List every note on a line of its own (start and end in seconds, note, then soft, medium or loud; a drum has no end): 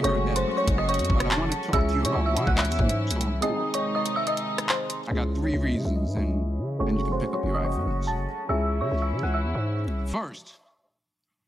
0.00 3.38 F#3 medium
0.00 1.69 A3 medium
0.00 3.38 C#4 medium
0.00 1.70 C#4 medium
0.04 0.45 F#1 loud
0.04 1.70 G#3 medium
0.04 1.71 F#4 medium
0.04 1.70 F#4 medium
0.04 0.34 C#5 medium
0.04 0.34 C#6 loud
0.04 closed hi-hat medium
0.36 0.56 C5 medium
0.36 0.55 C6 medium
0.36 closed hi-hat medium
0.57 0.77 C#5 medium
0.57 0.76 C#6 medium
0.67 1.01 F#1 loud
0.67 kick loud
0.67 closed hi-hat medium
0.78 0.88 D#5 medium
0.78 0.88 D#6 medium
0.78 cross-stick medium
0.89 1.29 C#5 medium
0.89 1.28 C#6 medium
0.89 closed hi-hat medium
0.94 closed hi-hat medium
0.99 1.09 F#2 loud
0.99 closed hi-hat medium
1.05 closed hi-hat medium
1.10 1.32 F#1 loud
1.10 kick loud
1.20 cross-stick loud
1.20 closed hi-hat medium
1.31 1.43 E1 loud
1.31 1.71 A5 medium
1.31 1.71 A6 medium
1.31 clap loud
1.41 1.52 F#1 loud
1.52 closed hi-hat medium
1.72 2.06 C#2 loud
1.72 3.41 E3 medium
1.72 3.38 G#3 medium
1.72 3.39 C#4 medium
1.72 3.41 E4 medium
1.72 3.39 E4 medium
1.72 3.39 G#4 medium
1.72 2.03 E5 medium
1.72 2.03 E6 loud
1.72 kick loud
1.72 closed hi-hat medium
2.05 2.15 C#3 loud
2.05 2.25 C#5 medium
2.05 2.24 C#6 medium
2.05 closed hi-hat medium
2.15 2.38 C#2 loud
2.26 2.46 E5 medium
2.26 2.45 E6 medium
2.37 2.47 C#3 loud
2.37 closed hi-hat medium
2.47 2.70 C#2 loud
2.47 2.57 F#5 medium
2.47 2.57 F#6 medium
2.47 kick medium
2.58 3.39 E5 medium
2.58 3.38 E6 medium
2.58 clap loud
2.58 closed hi-hat soft
2.65 2.78 E2 loud
2.65 closed hi-hat medium
2.72 closed hi-hat medium
2.79 3.12 G#2 loud
2.79 kick loud
2.89 closed hi-hat medium
3.11 3.41 C2 loud
3.11 closed hi-hat medium
3.21 closed hi-hat medium
3.41 5.10 C3 medium
3.41 5.10 D#3 medium
3.41 5.07 G#3 medium
3.41 5.10 G#3 medium
3.41 5.08 C4 medium
3.41 5.10 D#4 loud
3.41 5.08 D#4 medium
3.41 5.09 G#4 medium
3.41 3.72 D#5 medium
3.41 3.72 D#6 loud
3.41 closed hi-hat medium
3.74 3.94 C#5 medium
3.74 3.93 C#6 medium
3.74 closed hi-hat medium
3.95 4.15 D#5 medium
3.95 4.14 D#6 medium
4.06 closed hi-hat medium
4.16 4.26 E5 medium
4.16 4.26 E6 medium
4.27 4.67 D#5 medium
4.27 4.67 D#6 medium
4.27 closed hi-hat medium
4.37 closed hi-hat medium
4.58 cross-stick medium
4.58 closed hi-hat medium
4.69 5.09 C5 medium
4.69 5.09 C6 medium
4.69 clap loud
4.90 closed hi-hat medium
5.10 5.52 C#2 loud
5.10 6.79 E3 medium
5.10 6.76 G#3 medium
5.10 6.77 C#4 medium
5.10 10.14 C#4 medium
5.10 6.79 E4 medium
5.10 6.77 E4 medium
5.10 6.77 G#4 medium
5.10 5.41 E5 medium
5.10 5.41 E6 loud
5.43 5.63 C#5 medium
5.43 5.62 C#6 medium
5.53 5.76 C#2 loud
5.64 5.84 D#5 medium
5.64 5.83 D#6 medium
5.75 5.85 C#3 medium
5.85 6.08 C#2 loud
5.85 5.95 E5 medium
5.85 5.95 E6 medium
5.96 6.77 D#5 medium
5.96 6.76 D#6 medium
6.06 6.16 G#2 loud
6.17 6.61 C#2 loud
6.59 6.79 C#3 loud
6.79 7.21 F#1 loud
6.79 8.48 F#3 medium
6.79 8.46 G#3 medium
6.79 8.45 A3 medium
6.79 8.46 C#4 medium
6.79 8.48 F#4 medium
6.79 8.46 F#4 medium
6.79 7.10 C#5 medium
6.79 7.10 C#6 loud
7.12 7.32 C5 medium
7.12 7.31 C6 medium
7.33 7.53 C#5 medium
7.33 7.52 C#6 medium
7.44 7.77 F#1 loud
7.54 7.64 D#5 medium
7.54 7.64 D#6 medium
7.65 8.05 C#5 medium
7.65 8.04 C#6 medium
7.75 7.85 F#2 loud
7.86 8.08 F#1 loud
8.07 8.19 E1 loud
8.07 8.47 A5 medium
8.07 8.47 A6 medium
8.18 8.28 F#1 loud
8.48 8.82 C#2 loud
8.48 10.14 E3 medium
8.48 10.14 G#3 medium
8.48 10.14 C#4 medium
8.48 10.14 E4 medium
8.48 10.14 G#4 medium
8.48 8.79 E5 medium
8.48 8.79 E6 loud
8.81 8.91 C#3 loud
8.81 9.01 C#5 medium
8.81 9.00 C#6 medium
8.91 9.14 C#2 loud
9.02 9.22 E5 medium
9.02 9.21 E6 medium
9.13 9.23 C#3 loud
9.23 9.46 C#2 loud
9.23 9.33 F#5 medium
9.23 9.33 F#6 medium
9.34 10.14 E5 medium
9.34 10.14 E6 medium
9.44 9.54 E2 loud
9.55 9.88 G#2 loud
9.87 10.14 C2 medium